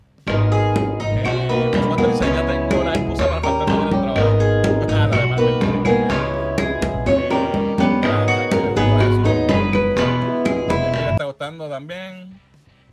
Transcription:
0.27 G#1 D#3 G#3 B3 D#4 A#4, high bongo, high conga, claves
0.52 G#4, high conga
0.76 high bongo, high conga
1.00 G#1 D#4, high conga
1.12 A#1
1.24 B1 F#4, muted steel-string acoustic guitar stroke, high bongo, high conga, claves
1.49 D#3 A#3 B3 F#4 B4, high conga
1.72 B1 D#3 A#3 B3 F#4, high bongo, low bongo, high conga
1.98 D#3 A#3 B3 F#4 G#4, high conga, claves
2.20 C#2 C#3 E3 G#3 C#4, high bongo, high conga
2.25 B3 E4
2.47 high bongo, high conga
2.71 G#4, high bongo, high conga, claves
2.94 C#2, high bongo, high conga
3.07 C#2
3.19 D#2 C#5, muted steel-string acoustic guitar stroke, high bongo, high conga
3.43 G3 C#4 G4 A#4, high bongo, high conga, claves
3.67 A#1 D#3 G3 C#4 G4, high bongo, low bongo, high conga
3.91 G3 C#4 G4, high conga
4.15 G#1 D#3 G#3 B3 D#4 A#4, high bongo, high conga, claves
4.40 G#4, high conga
4.64 high bongo, high conga
4.88 G#1 D#4, high conga
5.00 A#1
5.12 B1 F#4, muted steel-string acoustic guitar stroke, high bongo, high conga, claves
5.37 D#3 A#3 B3 F#4 B4, high conga
5.60 B1 D#3 A#3 B3 F#4, high bongo, low bongo, high conga
5.85 D#3 A#3 B3 F#4 G#4, high conga, claves
6.09 C#2 C#3 E3 G#3 B3 C#4 E4, high bongo, high conga
6.34 high bongo, high conga
6.58 G#4, high bongo, high conga, claves
6.81 C#2, high bongo, high conga
6.94 A#1
7.06 D#2 C#5, muted steel-string acoustic guitar stroke, high bongo, high conga
7.30 G3 C#4 G4 A#4, high bongo, high conga, claves
7.54 D#2 D#3 G3 C#4 G4, high conga
7.78 G3 B3 C#4 G4, low bongo, high conga
8.02 G#1 D#3 F#3 B3 D#4 G#4, high bongo, high conga, claves
8.27 F#4, high conga
8.52 A#4, high bongo, high conga
8.63 G#1
8.76 G#1 F#3 B3 D#4 G#4, high conga
9.00 F#4, muted steel-string acoustic guitar stroke, high bongo, high conga, claves
9.24 D#2 F#3 B3 D#4 G#4, high conga
9.49 F#1 F#3 B3 D#4 G#4 B4, high bongo, low bongo, high conga
9.73 B4, high conga, claves
9.96 E1 B2 E3 G#3 B3 E4, high bongo, high conga
10.22 high bongo, high conga
10.45 G#4, high bongo, high conga, claves
10.56 E1
10.68 E1 E3 G#3 B3 E4, high bongo, high conga
10.92 muted steel-string acoustic guitar stroke, high bongo, high conga

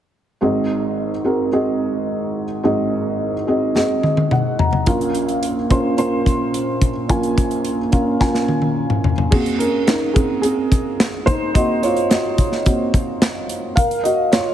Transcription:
0.41 G#1 G#2 C4 F#4 G#4 D#5
1.24 C4 F#4 G#4 A#4
1.52 C4 F#4 G#4 D#5
2.63 G#1 G#2 C4 F#4 G#4 D#5
3.47 C4 F#4 G#4 D#5
3.75 C4 F#4 G#4 D#5, snare
4.03 D#5, high tom
4.17 high tom
4.31 F#5, mid tom
4.59 A#5, floor tom
4.73 floor tom
4.86 A#1 A#2 C#4 F4 A#4 F5, kick, closed hi-hat
5.01 closed hi-hat
5.15 closed hi-hat
5.29 closed hi-hat
5.43 closed hi-hat
5.70 C#4 F4 A#4 C5, kick, closed hi-hat
5.97 C#4 F4 A#4 C5, closed hi-hat
6.26 kick, closed hi-hat
6.54 closed hi-hat
6.82 kick, closed hi-hat
7.08 A#1 A#2 C#4 F4 A#4 G#5, kick, closed hi-hat
7.23 closed hi-hat
7.38 kick, closed hi-hat
7.51 closed hi-hat
7.65 closed hi-hat
7.92 C#4 F4 A#4 F5, kick, closed hi-hat
8.19 C#4 F4 A#4 G#5, kick, snare
8.35 snare
8.48 high tom
8.62 high tom
8.90 mid tom
9.04 floor tom
9.18 floor tom
9.31 A#3 C4 F#4 G#4, kick, crash
9.46 closed hi-hat
9.59 C#4 A#4, closed hi-hat
9.87 D#4 A#4, snare, closed hi-hat
10.14 C4 G#4, kick, closed hi-hat
10.42 C4 G#4, closed hi-hat
10.72 kick, closed hi-hat
11.00 snare, closed hi-hat
11.26 D#4 C5, kick, closed hi-hat
11.54 A#3 C4 F#4 D#5, kick, closed hi-hat
11.83 F4 C#5, closed hi-hat
11.97 closed hi-hat
12.10 F#4 D#5, snare, closed hi-hat
12.38 kick, closed hi-hat
12.52 snare
12.65 A#3 C4 F#4, kick, closed hi-hat
12.94 kick, closed hi-hat
13.22 snare, closed hi-hat
13.49 closed hi-hat
13.76 A#4 F5, kick, closed hi-hat
13.91 closed hi-hat
14.04 F#4 D#5, closed hi-hat
14.32 F4 C#5, snare, closed hi-hat

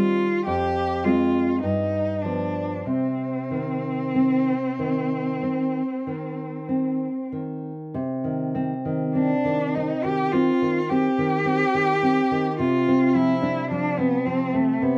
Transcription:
Already playing: D#3 G3 C4 F4
0.46 F2 G4
1.03 G#3 C4 F4
1.62 G2 D#4
2.22 F3 B3 D4
2.85 C3 C4
3.51 D#3
4.15 C4
4.79 D#3
5.43 C4
6.07 D#3
6.69 C4
7.32 D#3
7.94 C3
8.24 D#3
8.55 C4
8.85 D#3
9.15 C4 D4
9.45 D#3
9.75 C4 D#4
10.04 D#3 G4
10.32 C4 F4
10.62 D#3
10.89 C4 G4
11.18 D#3
11.45 C4
11.74 D#3
12.03 C4
12.31 D#3
12.59 C3 F4
12.88 C4
13.15 F3 E4
13.42 D4
13.71 F3 D4
13.98 B3 C4
14.26 F3 C4
14.53 A3 C4
14.82 C3 B3

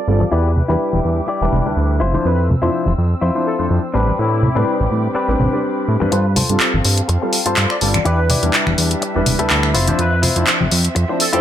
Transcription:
Already playing: A4 D5 F5
0.07 G1 G3 C4 F4 A4
0.20 muted clean electric guitar stroke, high conga, shaker
0.31 E2 E4 G4 B4 D5 E5 D6, shaker
0.56 low conga, shaker
0.68 E2 G3 D4 E4 G4 B4
0.80 shaker
0.93 E1, high conga, shaker
1.05 E2, shaker
1.28 E4 G4 D5, shaker
1.41 E1 G3 D4 E4 B4
1.52 E1, low conga, shaker
1.65 D2 G3 D4 E4 B4
1.76 D2, shaker
2.00 F1 C4 E4 F4 C5 E6, shaker
2.14 F3 D4 E4 C5, high conga, shaker
2.25 F2 B4, shaker
2.50 low conga, shaker
2.62 F2 F3 D4 E4 F4 C5, shaker
2.74 shaker
2.86 F1, high conga, shaker
2.98 F2, shaker
3.21 F2 E4 F4 C5, shaker
3.35 F3 D4 E4 C5
3.46 A4, shaker
3.59 F2 F3 D4 E4 A4 C5, shaker
3.70 F2, shaker
3.94 A1 G3 C4 D4 G4 B4 G5 B5 D6, shaker
4.08 high conga, shaker
4.19 A2 E4, shaker
4.33 shaker
4.43 low conga, shaker
4.55 A2 G3 C4 D4 G4 B4, shaker
4.67 shaker
4.80 A1, high conga, shaker
4.91 A2, shaker
5.04 shaker
5.15 C4 D4 G4 B4, shaker
5.28 A1 G3 C4 D4 B4
5.40 A1, low conga, shaker
5.52 G3 C4 D4 B4, shaker
5.63 shaker
5.77 shaker
5.88 A2, shaker
6.00 G2 G3 C4 D4 B4, muted clean electric guitar stroke, high conga, shaker
6.12 G2 C4 F4 A4 B4 C5 F5, closed hi-hat, shaker
6.36 F4 A4 C5, open hi-hat, low conga, shaker
6.49 G2 G3 C4 F4 A4, closed hi-hat
6.60 clap, closed hi-hat, shaker
6.74 G1, high conga
6.84 G2, muted clean electric guitar stroke, open hi-hat
6.97 closed hi-hat
7.08 F2, muted clean electric guitar stroke, closed hi-hat
7.21 G3 C4 F4 A4, muted clean electric guitar stroke
7.33 open hi-hat, shaker
7.46 G2 G3 C4 F4 A4 C5, closed hi-hat
7.57 G2, clap, closed hi-hat
7.70 D5, finger snap
7.81 G1 G3 C4 F4 A4, open hi-hat
7.94 finger snap, closed hi-hat, high conga, shaker
8.05 E2 D4 E4 G4 B4 D5 E5, closed hi-hat
8.30 E4 G4 D5, open hi-hat, low conga, shaker
8.42 E2 G3 D4 E4 B4, closed hi-hat
8.53 clap, closed hi-hat
8.67 E1, finger snap, high conga
8.78 E2, muted clean electric guitar stroke, open hi-hat
8.91 closed hi-hat
9.02 muted clean electric guitar stroke, closed hi-hat, shaker
9.15 E1 G3 D4 E4 B4, muted clean electric guitar stroke
9.26 E1, open hi-hat, low conga, shaker
9.39 D2 G3 D4 E4 G4 A4 B4, closed hi-hat, shaker
9.50 D2, clap, closed hi-hat
9.63 finger snap
9.74 F1 C4 E4 F4 C5, open hi-hat
9.88 F3 D4 E4 C5, closed hi-hat, high conga, shaker
9.99 F2 B4, closed hi-hat
10.22 E4 F4 C5, open hi-hat, low conga, shaker
10.36 F2 F3 D4 E4 C5, closed hi-hat
10.47 clap, closed hi-hat
10.61 F1, high conga
10.71 F2, muted clean electric guitar stroke, open hi-hat, shaker
10.85 closed hi-hat
10.95 F2, muted clean electric guitar stroke, closed hi-hat
11.08 F3 D4 E4 C5, muted clean electric guitar stroke
11.20 A4, open hi-hat
11.33 F2 F3 D4 E4 F4 G4 A4 C5, closed hi-hat

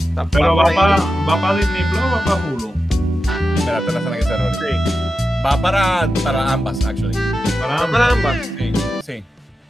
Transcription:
0.00 E2, closed hi-hat
0.33 E2 G3 B3 D4 F#4, kick, closed hi-hat
0.65 E4, closed hi-hat
0.81 E2 G3 B3 D4 F#4
0.86 G4
0.96 E3 G3 D4 F#4, snare, closed hi-hat
1.01 A4
1.14 G3 B3 D4 F#4
1.29 G2, closed hi-hat
1.34 D4
1.62 kick, closed hi-hat
1.79 E2
1.94 closed hi-hat
2.26 E2 E3 G3 D4 F#4, snare, closed hi-hat
2.58 muted fingered electric bass stroke, closed hi-hat
2.75 E2
2.90 E2 G3 B3 D4 F#4, kick, closed hi-hat
3.24 D4 E4 G4, kick, closed hi-hat
3.40 E2 G3 B3 D4 G4
3.56 E3 G3 D4 F#4, snare, closed hi-hat
3.60 A4
3.73 G3 B3 D4 F#4
3.78 B4
3.88 E3, closed hi-hat
4.10 D5
4.21 kick, closed hi-hat
4.25 E5
4.38 B1
4.53 E5, closed hi-hat
4.71 E2
4.86 E3 G3 D4 F#4, snare, closed hi-hat
5.18 A#1, closed hi-hat
5.51 A1 G3 B3 C4 E4, kick, closed hi-hat
5.83 closed hi-hat
6.01 A1 G3 B3 C4 E4
6.15 A3 C4 G4 B4, snare, closed hi-hat
6.33 G3 B3 C4 E4
6.48 C2, closed hi-hat
6.81 kick, closed hi-hat
6.98 A1
7.13 G4, closed hi-hat
7.33 A4
7.44 A1 A3 C4 G4 B4, snare, closed hi-hat
7.65 A4
7.78 B4, muted fingered electric bass stroke, closed hi-hat
7.95 A1
8.10 A1 G3 B3 C4 E4 G4, kick, closed hi-hat
8.43 closed hi-hat
8.60 A1 G3 B3 C4 E4
8.74 A3 C4 G4 B4 D5, snare, closed hi-hat
8.92 G3 B3 C4 E4

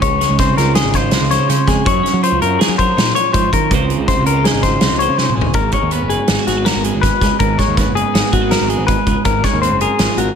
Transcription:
0.02 C#2 C#3 C#5, kick, closed hi-hat
0.21 G#3, snare, closed hi-hat
0.30 C#2
0.39 C4 C5, kick, snare, closed hi-hat
0.48 C2
0.57 C#2 F4 A#4, snare, closed hi-hat
0.75 G#4 D#5, snare, closed hi-hat
0.84 G#1
0.94 F4 C5, kick, snare, closed hi-hat
1.11 C2 C4, snare, closed hi-hat
1.21 C#2
1.31 C5 C#5, snare, closed hi-hat
1.39 C#3
1.49 C#3 C5, snare, closed hi-hat
1.67 F2 G#3 G#4, kick, snare, closed hi-hat
1.85 F#2 F#3 C#5, kick, closed hi-hat
2.03 C#4, snare, closed hi-hat
2.14 F#3
2.23 F4 C5, closed hi-hat
2.32 C#2
2.42 F#2 A#4, closed hi-hat
2.59 G#4, snare, closed hi-hat
2.69 F#3 A#4
2.78 A#4 C5, kick, closed hi-hat
2.97 A#2 D#4, snare, closed hi-hat
3.06 F4
3.15 C#5, closed hi-hat
3.33 G#2 F3 C5, kick, closed hi-hat
3.52 D#3 A#4, kick, closed hi-hat
3.71 C#2 C#3 G#3 C4 F4 C5, kick, closed hi-hat
3.90 G#3, closed hi-hat
3.98 C#2
4.08 C4 C5, kick, snare, closed hi-hat
4.17 C2
4.26 C#2 D#4 A#4, closed hi-hat
4.36 F4
4.44 G#4 D#5, snare, closed hi-hat
4.53 G#1
4.63 F4 C5, kick, snare, closed hi-hat
4.81 C2 C4, snare, closed hi-hat
4.91 C#2
4.99 C5 C#5, closed hi-hat
5.09 C#3
5.18 C3 C#3 C5, snare
5.29 mid tom
5.35 G#1 A#2 G#4
5.41 floor tom
5.53 G#1 G#2 A#4, kick, closed hi-hat
5.72 G#3 C#5, kick, closed hi-hat
5.82 D#2
5.91 B3 B4, closed hi-hat
6.02 F#1
6.09 G#4 B4, closed hi-hat
6.28 G#1 D#4, snare, closed hi-hat
6.39 F#4
6.47 G#1 F#4 G#4, snare, closed hi-hat
6.57 B4
6.65 F#4 A#4, snare, closed hi-hat
6.75 G#1
6.84 G#3 G#4, closed hi-hat
6.95 G#1
7.01 G#2 B4, kick, snare, closed hi-hat
7.21 C#2 G#3, kick, snare, closed hi-hat
7.39 G#1 G#2 A#4, kick, closed hi-hat
7.58 G#3 C#5, kick, snare, closed hi-hat
7.68 D#2
7.77 B3 B4, kick, snare, closed hi-hat
7.86 F#1
7.95 G#4 B4, closed hi-hat
8.14 G#1 F#4, snare, closed hi-hat
8.32 G#1 F#4 G#4, kick, closed hi-hat
8.42 B4
8.51 F#4 A#4, snare, closed hi-hat
8.61 G#1
8.69 G#3 G#4, closed hi-hat
8.79 G#1
8.87 G#2 B4, kick, closed hi-hat
9.06 C#2 G#3, kick, closed hi-hat
9.25 G#1 G#2 A#4, kick, closed hi-hat
9.44 G#3 C#5, kick, snare, closed hi-hat
9.53 D#2
9.62 C4 C5, closed hi-hat
9.71 F#1
9.81 G#4 A#4, closed hi-hat
9.99 G#1 F4, snare, closed hi-hat
10.17 G#1 F#4 A#4, closed hi-hat

